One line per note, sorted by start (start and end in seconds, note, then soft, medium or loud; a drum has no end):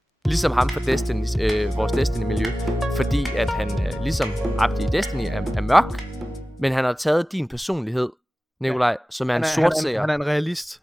0.24 3.76 A#1 medium
0.24 3.78 A#2 medium
0.24 1.49 F4 medium
0.24 kick loud
0.32 3.78 A#3 medium
0.39 shaker soft
0.50 5.09 C#5 medium
0.56 4.42 G#4 medium
0.56 3.78 F5 medium
0.61 kick medium
0.61 shaker medium
0.69 finger snap loud
0.83 shaker soft
0.92 low bongo medium
1.06 shaker medium
1.27 shaker soft
1.35 kick loud
1.49 finger snap loud
1.49 shaker medium
1.71 shaker soft
1.80 3.03 A#4 medium
1.93 low bongo medium
1.93 shaker medium
2.01 kick loud
2.15 shaker soft
2.37 kick medium
2.37 low bongo soft
2.37 shaker medium
2.45 finger snap loud
2.59 shaker soft
2.67 low bongo medium
2.81 3.05 C#5 medium
2.81 shaker medium
3.03 shaker soft
3.11 3.96 C#5 medium
3.11 kick loud
3.25 finger snap loud
3.25 shaker medium
3.47 3.78 A#4 medium
3.47 kick medium
3.47 shaker soft
3.69 shaker medium
3.77 7.29 G#1 medium
3.77 7.31 G#3 medium
3.77 kick loud
3.91 shaker soft
3.96 7.31 D#4 medium
3.96 7.31 F#5 medium
4.08 7.31 B3 medium
4.13 7.31 A#4 medium
4.13 kick medium
4.13 shaker medium
4.22 5.45 A#4 medium
4.22 finger snap loud
4.36 shaker soft
4.41 5.59 C#5 medium
4.41 low bongo medium
4.59 shaker medium
4.80 shaker soft
4.88 kick loud
5.03 finger snap loud
5.03 shaker medium
5.25 shaker soft
5.46 low bongo medium
5.46 shaker medium
5.54 kick loud
5.69 shaker soft
5.90 kick medium
5.90 low bongo soft
5.90 shaker medium
5.99 finger snap loud
6.13 shaker soft
6.21 low bongo medium
6.35 shaker medium
6.57 shaker soft
6.64 7.49 G#4 medium
6.64 kick loud
6.79 finger snap loud
6.79 shaker medium
7.00 kick medium
7.00 shaker soft
7.22 shaker medium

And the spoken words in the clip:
ligesom ham fra Destiny, øh, vores Destiny-miljø, fordi at han, øh, ligesom Abdi i Destiny, er, er mørk, men han har taget din personlighed, Nikolaj, ja. som er en han, er, sort han, er, han er en realist.